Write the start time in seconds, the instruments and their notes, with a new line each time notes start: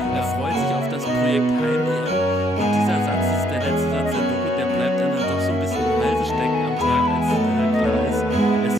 Already playing: harpsichord B3 D#4 F#4, viola section B3, violin section D#4
0.02 cello section F#2, harpsichord F#2, violin section F#4, recorder F#5
0.42 recorder G#5
0.51 harpsichord A#3 E4 F#4
0.55 harpsichord C#3, cello section C#3, viola section A#3, violin section C#4 F#4, recorder F#5
0.81 recorder E5
1.02 harpsichord B3 D#4 F#4
1.07 harpsichord B2, cello section B2, viola section B3, violin section D#4, recorder D#5
1.33 recorder G#4
1.59 harpsichord D#3, cello section D#3, violin section D#4 F#4, recorder A#4
1.85 recorder B4
2.06 harpsichord C#4 F#4 A#4, violin section F#4
2.10 cello section F#2, harpsichord F#2, viola section C#4, violin section A#4, recorder C#5
2.56 harpsichord G#3 B3 D#4
2.61 cello section G#2, harpsichord G#2 G#4, viola section B3, violin section D#4 G#4, recorder G#5
2.88 recorder F#5
3.13 harpsichord F#2, cello section F#2, recorder E5
3.54 recorder D#5
3.61 harpsichord C#4 G#4
3.65 harpsichord E2, cello section E2, viola section G#3, violin section C#4 G#4, recorder C#5
3.91 recorder E5
4.05 recorder D#5
4.12 harpsichord C#4 F#4 B4
4.16 harpsichord F#2, cello section F#2, viola section B3, violin section C#4 F#4, recorder C#5
4.70 harpsichord F#3, cello section F#3
5.17 harpsichord C#4 F#4 A#4
5.22 harpsichord F#2, cello section F#2, viola section A#3, violin section C#4 F#4, recorder D#5
5.51 recorder E5
5.71 harpsichord B3 F#4 A4
5.76 harpsichord D#2, cello section D#2, viola section A3, violin section B3 F#4, recorder F#5
6.02 recorder G#5
6.28 cello section D#3, harpsichord D#3, viola section A3, violin section B3 F#4, recorder A5
6.54 recorder G#5
6.69 recorder F#5
6.77 viola section G#3, harpsichord B3 E4 G#4
6.81 cello section E2, harpsichord E2, violin section B3 E4, recorder B5
7.07 recorder A5
7.20 recorder G#5
7.28 harpsichord B3 D#4 A4, violin section B3
7.32 harpsichord F#2, cello section F#2, viola section A3, violin section D#4, recorder G#5
7.37 recorder F#5
7.59 recorder E5
7.73 recorder D#5
7.84 cello section D#2, harpsichord D#2, recorder C#5
8.11 recorder B4
8.31 harpsichord B3 E4 G#4
8.35 harpsichord G#2, cello section G#2, viola section G#3, violin section B3 E4
8.61 violin section B3